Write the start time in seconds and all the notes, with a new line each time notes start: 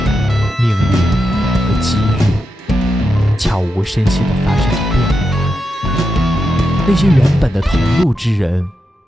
0.05 C#1 C#2 G#2 F#5, kick, crash
0.17 C#1 C#2 G#2
0.30 E5, crash
0.70 crash
0.80 C#1 C#2 G#2
0.91 E1 E2 B2, snare, crash
1.12 B1 B2 F#3, kick
1.31 C#1 C#2 G#2, crash
1.43 B1 B2 F#3 B3
1.55 kick, crash
1.73 E1 E2 B2, kick
1.95 C#1 C#2 G#2, crash
2.05 C#1 C#2 G#2
2.18 snare, crash
2.59 crash
2.69 B1 B2 F#3 B3, kick
2.81 crash
3.01 C#1 C#2 G#2
3.21 crash
3.43 snare, crash
3.83 crash
4.05 F#1 F#2 C#3 F#3, kick, crash
4.47 G#4, crash
4.57 A1 A2 E3 A3, kick
4.70 B4, snare, crash
4.91 E5
5.09 F#1 F#2 C#3 F#5, kick, crash
5.21 F#1 F#2 C#3
5.32 C#5, crash
5.73 crash
5.83 F#1 F#2 C#3
5.94 A1 A2 E3, crash
5.98 snare
6.16 E2 E3 B3, kick
6.35 F#1 F#2 C#3, crash
6.45 E1 E2 B2 E3
6.59 kick, crash
6.77 A1 A2 E3, kick
6.98 F#1 F#2 C#3, crash
7.10 F#1 F#2 C#3
7.23 snare, crash
7.63 E5, crash
7.73 E2 E3 B3 E4, kick
7.85 crash